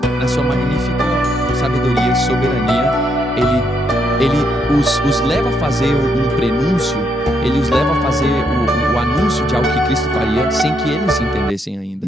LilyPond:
<<
  \new Staff \with { instrumentName = "Tonewheel organ" } { \time 4/4 \key b \minor \tempo 4 = 63 << { d'''1~ | d'''1 | cis'''1 | } \\ { <b' fis''>1 | <bes' g''>1 | <a' fis''>1 | } >> }
  \new Staff \with { instrumentName = "Grand piano" } { \time 4/4 \key b \minor b'4 d''4 fis''8. e''8. e''8 | d''4 d''2 r4 | cis''4 d''4 fis''8. e''16 fis''8 d''8 | }
  \new Staff \with { instrumentName = "Felt piano" } { \time 4/4 \key b \minor b,8 fis8 d'8 fis'8 fis8 fis'8 d'8 fis'8 | bes8 g'8 bes'8 g'8 bes'8 g'8 bes'8 bes8 | d'8 a4 fis'8 a8 fis'4 a'8 | }
  \new Staff \with { instrumentName = "Steel-string acoustic guitar" } { \time 4/4 \key b \minor b,8 d'8 e'16 fis'16 b8 d'8 b8 d'8 fis'8 | bes,8 d'8 g'8 g8 d'8 g8 d'8 g'8 | r8 b16 r16 fis'8 a8 cis'8 a4 fis'8 | }
  \new Staff \with { instrumentName = "Fretless electric bass" } { \clef bass \time 4/4 \key b \minor b,,8. b,,8. b,,2 g,,8 | bes,,8. bes,,8. bes,,2 cis,8 | d,8. d,8. d,2 cis,8 | }
>>